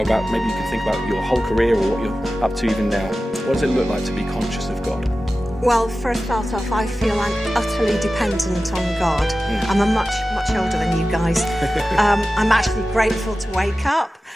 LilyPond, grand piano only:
\new Staff \with { instrumentName = "Grand piano" } { \time 4/4 \key fis \phrygian \tempo 4 = 69 fis8 cis'8 fis'8 ais'8 cis'8 ais'8 cis''8 ais'8 | <fis ais cis'>1 | a8 e'8 b'8 e'4 b'4. | a8 fis'8 a'8 cis''4 fis'4. | }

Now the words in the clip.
about, maybe you can think about your whole career or what you're up to even now. What does it look like to be conscious of God? Well, first start off, I feel I'm utterly dependent on God. Mm. I'm a much, much older than you guys. um, I'm actually grateful to wake up,